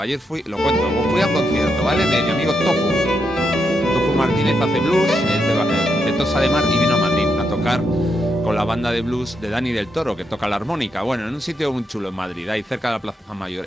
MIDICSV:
0, 0, Header, 1, 3, 480
1, 0, Start_track
1, 0, Key_signature, 2, "major"
1, 0, Tempo, 309438
1, 890, Time_signature, 12, 3, 24, 8
1, 20902, End_track
2, 0, Start_track
2, 0, Title_t, "Fiddle"
2, 0, Program_c, 0, 110
2, 884, Note_on_c, 0, 69, 89
2, 1158, Note_on_c, 0, 71, 78
2, 1181, Note_off_c, 0, 69, 0
2, 1387, Note_on_c, 0, 69, 75
2, 1410, Note_off_c, 0, 71, 0
2, 1616, Note_on_c, 0, 71, 92
2, 1639, Note_off_c, 0, 69, 0
2, 1878, Note_on_c, 0, 73, 85
2, 1901, Note_off_c, 0, 71, 0
2, 2100, Note_on_c, 0, 74, 74
2, 2123, Note_off_c, 0, 73, 0
2, 2327, Note_off_c, 0, 74, 0
2, 2336, Note_on_c, 0, 74, 83
2, 2588, Note_on_c, 0, 73, 76
2, 2611, Note_off_c, 0, 74, 0
2, 2817, Note_on_c, 0, 74, 85
2, 2840, Note_off_c, 0, 73, 0
2, 2979, Note_on_c, 0, 78, 69
2, 3003, Note_off_c, 0, 74, 0
2, 3047, Note_on_c, 0, 76, 95
2, 3071, Note_off_c, 0, 78, 0
2, 3308, Note_on_c, 0, 74, 83
2, 3331, Note_off_c, 0, 76, 0
2, 3548, Note_on_c, 0, 73, 73
2, 3571, Note_off_c, 0, 74, 0
2, 3784, Note_on_c, 0, 74, 94
2, 3807, Note_off_c, 0, 73, 0
2, 4041, Note_on_c, 0, 73, 89
2, 4064, Note_off_c, 0, 74, 0
2, 4281, Note_on_c, 0, 74, 84
2, 4304, Note_off_c, 0, 73, 0
2, 4503, Note_on_c, 0, 73, 100
2, 4527, Note_off_c, 0, 74, 0
2, 4753, Note_off_c, 0, 73, 0
2, 4762, Note_on_c, 0, 71, 82
2, 4976, Note_off_c, 0, 71, 0
2, 4989, Note_on_c, 0, 67, 72
2, 5221, Note_on_c, 0, 76, 87
2, 5245, Note_off_c, 0, 67, 0
2, 5478, Note_on_c, 0, 73, 80
2, 5501, Note_off_c, 0, 76, 0
2, 5935, Note_off_c, 0, 73, 0
2, 5944, Note_on_c, 0, 71, 91
2, 6401, Note_off_c, 0, 71, 0
2, 6444, Note_on_c, 0, 71, 76
2, 6669, Note_on_c, 0, 69, 89
2, 6692, Note_off_c, 0, 71, 0
2, 6943, Note_on_c, 0, 71, 77
2, 6966, Note_off_c, 0, 69, 0
2, 7152, Note_on_c, 0, 69, 73
2, 7175, Note_off_c, 0, 71, 0
2, 7388, Note_on_c, 0, 71, 88
2, 7411, Note_off_c, 0, 69, 0
2, 7646, Note_on_c, 0, 73, 86
2, 7669, Note_off_c, 0, 71, 0
2, 7886, Note_on_c, 0, 76, 75
2, 7909, Note_off_c, 0, 73, 0
2, 8115, Note_off_c, 0, 76, 0
2, 8127, Note_on_c, 0, 76, 94
2, 8362, Note_off_c, 0, 76, 0
2, 8377, Note_on_c, 0, 73, 86
2, 8603, Note_on_c, 0, 74, 76
2, 8627, Note_off_c, 0, 73, 0
2, 8835, Note_on_c, 0, 76, 92
2, 8859, Note_off_c, 0, 74, 0
2, 9093, Note_on_c, 0, 74, 81
2, 9117, Note_off_c, 0, 76, 0
2, 9325, Note_on_c, 0, 73, 68
2, 9349, Note_off_c, 0, 74, 0
2, 9553, Note_on_c, 0, 74, 104
2, 9576, Note_off_c, 0, 73, 0
2, 11976, Note_off_c, 0, 74, 0
2, 20902, End_track
3, 0, Start_track
3, 0, Title_t, "Grand piano"
3, 0, Program_c, 1, 0
3, 889, Note_on_c, 1, 38, 56
3, 1144, Note_on_c, 1, 54, 46
3, 1147, Note_on_c, 1, 57, 38
3, 1162, Note_on_c, 1, 62, 48
3, 1354, Note_off_c, 1, 54, 0
3, 1361, Note_off_c, 1, 57, 0
3, 1365, Note_off_c, 1, 38, 0
3, 1365, Note_off_c, 1, 62, 0
3, 1377, Note_on_c, 1, 54, 37
3, 1384, Note_on_c, 1, 57, 39
3, 1388, Note_on_c, 1, 62, 47
3, 1618, Note_on_c, 1, 33, 55
3, 1770, Note_off_c, 1, 54, 0
3, 1774, Note_off_c, 1, 57, 0
3, 1777, Note_off_c, 1, 62, 0
3, 1872, Note_on_c, 1, 54, 38
3, 1884, Note_on_c, 1, 57, 35
3, 1889, Note_on_c, 1, 62, 37
3, 2069, Note_off_c, 1, 54, 0
3, 2076, Note_off_c, 1, 57, 0
3, 2079, Note_off_c, 1, 62, 0
3, 2090, Note_off_c, 1, 33, 0
3, 2092, Note_on_c, 1, 54, 44
3, 2099, Note_on_c, 1, 57, 36
3, 2103, Note_on_c, 1, 62, 47
3, 2331, Note_on_c, 1, 38, 66
3, 2488, Note_off_c, 1, 54, 0
3, 2492, Note_off_c, 1, 57, 0
3, 2494, Note_off_c, 1, 62, 0
3, 2580, Note_on_c, 1, 54, 41
3, 2585, Note_on_c, 1, 57, 39
3, 2597, Note_on_c, 1, 62, 46
3, 2786, Note_off_c, 1, 54, 0
3, 2791, Note_off_c, 1, 57, 0
3, 2800, Note_off_c, 1, 62, 0
3, 2807, Note_off_c, 1, 38, 0
3, 2809, Note_on_c, 1, 54, 47
3, 2814, Note_on_c, 1, 57, 42
3, 2823, Note_on_c, 1, 62, 49
3, 3036, Note_on_c, 1, 33, 54
3, 3207, Note_off_c, 1, 54, 0
3, 3210, Note_off_c, 1, 57, 0
3, 3215, Note_off_c, 1, 62, 0
3, 3284, Note_on_c, 1, 54, 43
3, 3294, Note_on_c, 1, 57, 43
3, 3301, Note_on_c, 1, 62, 41
3, 3506, Note_off_c, 1, 54, 0
3, 3509, Note_off_c, 1, 57, 0
3, 3519, Note_off_c, 1, 62, 0
3, 3521, Note_off_c, 1, 33, 0
3, 3529, Note_on_c, 1, 54, 46
3, 3532, Note_on_c, 1, 57, 41
3, 3542, Note_on_c, 1, 62, 50
3, 3721, Note_off_c, 1, 54, 0
3, 3722, Note_off_c, 1, 57, 0
3, 3729, Note_off_c, 1, 62, 0
3, 3764, Note_on_c, 1, 40, 53
3, 4021, Note_on_c, 1, 55, 50
3, 4027, Note_on_c, 1, 59, 43
3, 4035, Note_on_c, 1, 64, 50
3, 4234, Note_off_c, 1, 55, 0
3, 4243, Note_off_c, 1, 59, 0
3, 4246, Note_off_c, 1, 40, 0
3, 4246, Note_off_c, 1, 64, 0
3, 4257, Note_on_c, 1, 55, 40
3, 4266, Note_on_c, 1, 59, 41
3, 4269, Note_on_c, 1, 64, 45
3, 4488, Note_on_c, 1, 35, 62
3, 4654, Note_off_c, 1, 55, 0
3, 4659, Note_off_c, 1, 59, 0
3, 4661, Note_off_c, 1, 64, 0
3, 4744, Note_on_c, 1, 55, 36
3, 4753, Note_on_c, 1, 59, 33
3, 4754, Note_on_c, 1, 64, 41
3, 4959, Note_off_c, 1, 55, 0
3, 4964, Note_off_c, 1, 59, 0
3, 4970, Note_off_c, 1, 35, 0
3, 4973, Note_off_c, 1, 64, 0
3, 4982, Note_on_c, 1, 55, 40
3, 4987, Note_on_c, 1, 59, 38
3, 4997, Note_on_c, 1, 64, 45
3, 5218, Note_on_c, 1, 40, 63
3, 5378, Note_off_c, 1, 55, 0
3, 5381, Note_off_c, 1, 59, 0
3, 5387, Note_off_c, 1, 64, 0
3, 5478, Note_on_c, 1, 55, 46
3, 5489, Note_on_c, 1, 59, 40
3, 5492, Note_on_c, 1, 64, 41
3, 5691, Note_off_c, 1, 55, 0
3, 5696, Note_off_c, 1, 40, 0
3, 5698, Note_off_c, 1, 59, 0
3, 5702, Note_off_c, 1, 64, 0
3, 5714, Note_on_c, 1, 55, 45
3, 5722, Note_on_c, 1, 59, 37
3, 5725, Note_on_c, 1, 64, 51
3, 5936, Note_on_c, 1, 35, 59
3, 6106, Note_off_c, 1, 55, 0
3, 6111, Note_off_c, 1, 59, 0
3, 6113, Note_off_c, 1, 64, 0
3, 6195, Note_on_c, 1, 55, 48
3, 6206, Note_on_c, 1, 64, 44
3, 6209, Note_on_c, 1, 59, 37
3, 6404, Note_off_c, 1, 55, 0
3, 6408, Note_off_c, 1, 59, 0
3, 6416, Note_off_c, 1, 64, 0
3, 6417, Note_off_c, 1, 35, 0
3, 6427, Note_on_c, 1, 55, 47
3, 6431, Note_on_c, 1, 59, 41
3, 6439, Note_on_c, 1, 64, 48
3, 6616, Note_off_c, 1, 55, 0
3, 6619, Note_off_c, 1, 59, 0
3, 6624, Note_off_c, 1, 64, 0
3, 6662, Note_on_c, 1, 45, 56
3, 6924, Note_on_c, 1, 55, 43
3, 6930, Note_on_c, 1, 57, 39
3, 6930, Note_on_c, 1, 61, 48
3, 7133, Note_off_c, 1, 55, 0
3, 7139, Note_off_c, 1, 61, 0
3, 7140, Note_off_c, 1, 57, 0
3, 7141, Note_off_c, 1, 45, 0
3, 7156, Note_on_c, 1, 55, 46
3, 7163, Note_on_c, 1, 57, 37
3, 7163, Note_on_c, 1, 61, 42
3, 7386, Note_on_c, 1, 40, 57
3, 7550, Note_off_c, 1, 55, 0
3, 7554, Note_off_c, 1, 57, 0
3, 7554, Note_off_c, 1, 61, 0
3, 7635, Note_on_c, 1, 55, 35
3, 7643, Note_on_c, 1, 57, 34
3, 7647, Note_on_c, 1, 61, 43
3, 7854, Note_off_c, 1, 55, 0
3, 7863, Note_off_c, 1, 57, 0
3, 7864, Note_off_c, 1, 40, 0
3, 7869, Note_off_c, 1, 61, 0
3, 7878, Note_on_c, 1, 55, 42
3, 7886, Note_on_c, 1, 57, 39
3, 7892, Note_on_c, 1, 61, 44
3, 8112, Note_on_c, 1, 45, 57
3, 8272, Note_off_c, 1, 55, 0
3, 8277, Note_off_c, 1, 57, 0
3, 8281, Note_off_c, 1, 61, 0
3, 8361, Note_on_c, 1, 55, 40
3, 8371, Note_on_c, 1, 57, 35
3, 8371, Note_on_c, 1, 61, 52
3, 8585, Note_off_c, 1, 55, 0
3, 8589, Note_off_c, 1, 45, 0
3, 8595, Note_off_c, 1, 57, 0
3, 8602, Note_off_c, 1, 61, 0
3, 8609, Note_on_c, 1, 55, 45
3, 8618, Note_on_c, 1, 57, 46
3, 8625, Note_on_c, 1, 61, 51
3, 8838, Note_on_c, 1, 40, 59
3, 8999, Note_off_c, 1, 55, 0
3, 9005, Note_off_c, 1, 57, 0
3, 9009, Note_off_c, 1, 61, 0
3, 9092, Note_on_c, 1, 55, 45
3, 9103, Note_on_c, 1, 57, 43
3, 9106, Note_on_c, 1, 61, 50
3, 9300, Note_off_c, 1, 55, 0
3, 9303, Note_off_c, 1, 57, 0
3, 9313, Note_off_c, 1, 40, 0
3, 9315, Note_off_c, 1, 61, 0
3, 9323, Note_on_c, 1, 55, 39
3, 9326, Note_on_c, 1, 57, 41
3, 9339, Note_on_c, 1, 61, 53
3, 9510, Note_off_c, 1, 55, 0
3, 9511, Note_off_c, 1, 57, 0
3, 9519, Note_off_c, 1, 61, 0
3, 9562, Note_on_c, 1, 38, 64
3, 9821, Note_on_c, 1, 52, 41
3, 9826, Note_on_c, 1, 54, 41
3, 9834, Note_on_c, 1, 62, 49
3, 10025, Note_off_c, 1, 52, 0
3, 10030, Note_off_c, 1, 54, 0
3, 10035, Note_off_c, 1, 38, 0
3, 10041, Note_off_c, 1, 62, 0
3, 10048, Note_on_c, 1, 52, 45
3, 10053, Note_on_c, 1, 54, 43
3, 10064, Note_on_c, 1, 62, 47
3, 10283, Note_on_c, 1, 33, 60
3, 10440, Note_off_c, 1, 52, 0
3, 10443, Note_off_c, 1, 54, 0
3, 10449, Note_off_c, 1, 62, 0
3, 10542, Note_on_c, 1, 52, 34
3, 10547, Note_on_c, 1, 54, 30
3, 10554, Note_on_c, 1, 62, 47
3, 10742, Note_off_c, 1, 52, 0
3, 10748, Note_off_c, 1, 54, 0
3, 10753, Note_off_c, 1, 62, 0
3, 10756, Note_off_c, 1, 33, 0
3, 10765, Note_on_c, 1, 52, 40
3, 10772, Note_on_c, 1, 54, 37
3, 10777, Note_on_c, 1, 62, 39
3, 11015, Note_on_c, 1, 38, 64
3, 11159, Note_off_c, 1, 52, 0
3, 11162, Note_off_c, 1, 54, 0
3, 11165, Note_off_c, 1, 62, 0
3, 11256, Note_on_c, 1, 52, 45
3, 11265, Note_on_c, 1, 54, 36
3, 11268, Note_on_c, 1, 62, 40
3, 11468, Note_off_c, 1, 54, 0
3, 11471, Note_off_c, 1, 52, 0
3, 11478, Note_off_c, 1, 62, 0
3, 11482, Note_off_c, 1, 38, 0
3, 11491, Note_on_c, 1, 54, 39
3, 11495, Note_on_c, 1, 52, 42
3, 11501, Note_on_c, 1, 62, 49
3, 11727, Note_on_c, 1, 33, 58
3, 11882, Note_off_c, 1, 54, 0
3, 11884, Note_off_c, 1, 52, 0
3, 11888, Note_off_c, 1, 62, 0
3, 11984, Note_on_c, 1, 52, 41
3, 11987, Note_on_c, 1, 54, 36
3, 11989, Note_on_c, 1, 62, 41
3, 12143, Note_on_c, 1, 38, 38
3, 12175, Note_off_c, 1, 52, 0
3, 12188, Note_off_c, 1, 54, 0
3, 12189, Note_off_c, 1, 62, 0
3, 12198, Note_off_c, 1, 33, 0
3, 12198, Note_on_c, 1, 52, 47
3, 12211, Note_on_c, 1, 54, 37
3, 12212, Note_on_c, 1, 62, 51
3, 12267, Note_on_c, 1, 45, 35
3, 12363, Note_off_c, 1, 52, 0
3, 12386, Note_on_c, 1, 52, 46
3, 12395, Note_off_c, 1, 54, 0
3, 12396, Note_off_c, 1, 62, 0
3, 12496, Note_on_c, 1, 57, 40
3, 12612, Note_on_c, 1, 66, 41
3, 12734, Note_on_c, 1, 74, 48
3, 17588, Note_off_c, 1, 38, 0
3, 17712, Note_off_c, 1, 45, 0
3, 17832, Note_off_c, 1, 52, 0
3, 17941, Note_off_c, 1, 57, 0
3, 18057, Note_off_c, 1, 66, 0
3, 18179, Note_off_c, 1, 74, 0
3, 20902, End_track
0, 0, End_of_file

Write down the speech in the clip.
Ayer fui, lo cuento, fui a un concierto, ¿vale? De mi amigo Tofu. Tofu Martínez hace blues, es de, eh, de Tosa de Mar y vino a Madrid a tocar con la banda de blues de Dani del Toro, que toca la armónica. Bueno, en un sitio muy chulo en Madrid, ahí cerca de la Plaza Mayor.